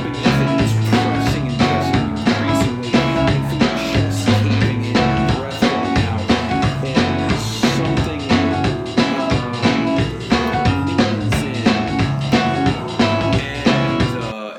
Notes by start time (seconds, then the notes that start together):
Already playing: B1 B2
0.14 closed hi-hat
0.23 C#2 E3 G#3 C#4 E4, snare, closed hi-hat
0.46 C#2 C#4 E4, closed hi-hat
0.58 A1 A2, kick, closed hi-hat
0.81 closed hi-hat
0.92 E2 E3 A3 C#4 F#4, snare, closed hi-hat
1.13 C#4 F#4, kick, closed hi-hat
1.26 C#2 E2, kick, closed hi-hat
1.49 closed hi-hat
1.59 F#1 E3 A3 C#4 F#4, snare, closed hi-hat
1.81 C#4 F#4, closed hi-hat
1.93 E1 E2, kick, closed hi-hat
2.16 closed hi-hat
2.26 G#1 E3 G#3 C#4 E4, snare, closed hi-hat
2.48 C#4 E4, kick, closed hi-hat
2.60 B1 B2, kick, closed hi-hat
2.83 closed hi-hat
2.93 C#2 E3 G#3 C#4 E4, snare, closed hi-hat
3.15 C#2 C#4 E4, closed hi-hat
3.27 C#2 E2, kick, closed hi-hat
3.49 closed hi-hat
3.60 B1 E3 G#3 C#4 E4, snare, closed hi-hat
3.83 closed hi-hat
3.93 G#1 F#2, kick, closed hi-hat
4.16 closed hi-hat
4.26 G#1 G#2, snare, closed hi-hat
4.50 snare
4.61 A1 A2, kick, closed hi-hat
4.83 closed hi-hat
4.95 C#2 E3 A3 C#4 F#4, snare, closed hi-hat
5.17 kick, closed hi-hat
5.28 E2, kick, closed hi-hat
5.50 closed hi-hat
5.61 F#2 E3 A3 C#4 F#4, snare, closed hi-hat
5.83 F#2 C#4 F#4, closed hi-hat
5.96 F#2 A2, kick, closed hi-hat
6.18 closed hi-hat
6.28 E2 E3 A3 C#4 F#4, snare, closed hi-hat
6.49 C#4 F#4, kick, closed hi-hat
6.62 C#2 E2, kick, closed hi-hat
6.85 closed hi-hat
6.95 F#1 E3 A3 C#4 F#4, snare, closed hi-hat
7.18 closed hi-hat
7.29 A1 A2, kick, closed hi-hat
7.52 closed hi-hat
7.62 C#2 E3 A3 C#4 F#4, snare, closed hi-hat
7.85 kick, closed hi-hat
7.97 E2, kick, closed hi-hat
8.19 closed hi-hat
8.29 F#2 E3 A3 C#4 F#4, snare, closed hi-hat
8.51 F#1 C#4 F#4, closed hi-hat
8.64 E1 E2, kick, closed hi-hat
8.86 closed hi-hat
8.97 B1 E3 G#3 C#4 E4, snare, closed hi-hat
9.18 C#4 E4, closed hi-hat
9.30 G#1 B2, kick, closed hi-hat
9.53 closed hi-hat
9.62 A#1 E3 G#3 C#4 E4, snare, closed hi-hat
9.85 C#4 E4, closed hi-hat
9.96 B1 B2, kick, closed hi-hat
10.20 closed hi-hat
10.30 D#2 D#3 G#3 B3 F#4, snare, closed hi-hat
10.52 B3 F#4, kick, closed hi-hat
10.65 F#2 C#3, kick, closed hi-hat
10.87 closed hi-hat
10.98 G#2, snare, closed hi-hat
11.20 A2, closed hi-hat
11.32 A1 A2, kick, closed hi-hat
11.54 closed hi-hat
11.65 E2 E3 A3 C#4 F#4, snare, closed hi-hat
11.86 C#4 F#4, kick, closed hi-hat
11.99 C#2 E2, kick, closed hi-hat
12.21 closed hi-hat
12.32 F#1 E3 A3 C#4 F#4, snare, closed hi-hat
12.54 C#4 F#4, closed hi-hat
12.66 E1 E2, kick, closed hi-hat
12.88 closed hi-hat
12.98 G#1 E3 G#3 C#4 E4, snare, closed hi-hat
13.21 C#4 E4, kick, closed hi-hat
13.33 B1 B2, kick, closed hi-hat
13.54 closed hi-hat
13.65 C#2 E3 G#3 C#4 E4, snare, closed hi-hat
13.88 A1, closed hi-hat
14.00 B1 B2, kick, closed hi-hat
14.21 closed hi-hat